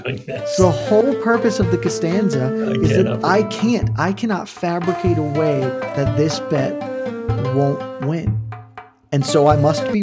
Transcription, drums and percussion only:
0.12 darbuka ka soft
0.61 darbuka dum medium
1.37 darbuka tek medium
1.61 darbuka dum medium
1.86 darbuka tek medium
2.11 darbuka tek medium
2.35 darbuka ka soft
2.61 darbuka ka soft
2.84 darbuka dum medium
2.96 darbuka ka soft
3.09 darbuka ka soft
3.34 darbuka ka soft
3.59 darbuka tek medium
3.83 darbuka dum medium
4.08 darbuka tek medium
4.32 darbuka tek medium
4.57 darbuka tek soft
4.69 darbuka ka medium
4.81 darbuka tek medium
4.95 darbuka ka medium
5.06 darbuka dum medium
5.82 darbuka tek medium
6.06 darbuka dum medium
6.30 darbuka tek medium
6.55 darbuka tek medium
6.80 darbuka ka soft
7.05 darbuka ka soft
7.29 darbuka dum medium
8.02 darbuka tek medium
8.27 darbuka dum medium
8.52 darbuka tek medium
8.78 darbuka tek medium
9.03 darbuka ka soft
9.27 darbuka ka soft
9.51 darbuka dum medium

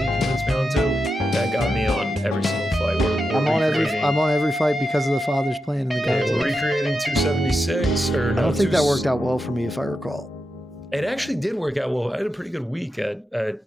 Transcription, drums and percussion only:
0.21 snare loud
0.21 closed hi-hat medium
0.21 tambourine loud
0.49 kick medium
0.49 closed hi-hat medium
0.76 kick loud
0.76 closed hi-hat medium
1.04 closed hi-hat medium
1.33 snare loud
1.33 closed hi-hat medium
1.33 tambourine loud
1.61 closed hi-hat medium
1.88 kick medium
1.88 closed hi-hat medium
2.16 closed hi-hat medium
2.44 snare loud
2.44 closed hi-hat medium
2.44 tambourine loud
2.72 kick medium
2.72 closed hi-hat medium
3.00 kick loud
3.00 closed hi-hat medium
3.00 crash medium
7.16 kick medium
7.16 snare loud
7.16 closed hi-hat medium
7.16 tambourine loud
7.49 kick medium
7.49 closed hi-hat medium
7.84 kick loud
7.84 crash medium

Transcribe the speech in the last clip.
you convinced me onto. That got me on every single fight. We're, we're I'm on every. I'm on every fight because of the father's plan and the yeah, we're recreating 276 or no, I don't think that worked out well for me if I recall. It actually did work out well. I had a pretty good week at, at